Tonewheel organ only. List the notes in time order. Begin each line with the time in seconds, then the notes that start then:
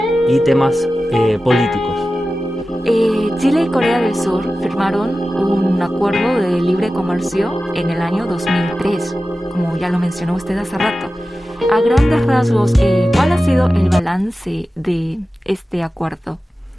Already playing: F3 C4 D#4 G#4 G5
2.68 F3 C4 D#4 G4 G#4
7.32 F3 D#4 G4 G#4 C5
11.97 C#4 F4 G#4 C#5